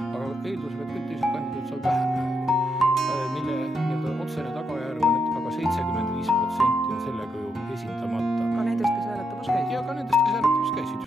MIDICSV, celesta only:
0, 0, Header, 1, 2, 480
1, 0, Start_track
1, 0, Key_signature, -5, "minor"
1, 0, Tempo, 634921
1, 1399, Time_signature, 6, 3, 24, 8
1, 8349, End_track
2, 0, Start_track
2, 0, Title_t, "Celesta"
2, 0, Program_c, 0, 8
2, 930, Note_on_c, 0, 80, 63
2, 1374, Note_off_c, 0, 80, 0
2, 1401, Note_on_c, 0, 78, 55
2, 1878, Note_on_c, 0, 82, 63
2, 1894, Note_off_c, 0, 78, 0
2, 2125, Note_off_c, 0, 82, 0
2, 2126, Note_on_c, 0, 84, 74
2, 2629, Note_off_c, 0, 84, 0
2, 3800, Note_on_c, 0, 82, 62
2, 4277, Note_on_c, 0, 81, 59
2, 4284, Note_off_c, 0, 82, 0
2, 4753, Note_on_c, 0, 82, 61
2, 4763, Note_off_c, 0, 81, 0
2, 4991, Note_on_c, 0, 84, 70
2, 4995, Note_off_c, 0, 82, 0
2, 5502, Note_off_c, 0, 84, 0
2, 6685, Note_on_c, 0, 80, 65
2, 7173, Note_on_c, 0, 78, 55
2, 7175, Note_off_c, 0, 80, 0
2, 7656, Note_on_c, 0, 82, 73
2, 7657, Note_off_c, 0, 78, 0
2, 7890, Note_on_c, 0, 84, 75
2, 7891, Note_off_c, 0, 82, 0
2, 8349, Note_off_c, 0, 84, 0
2, 8349, End_track
0, 0, End_of_file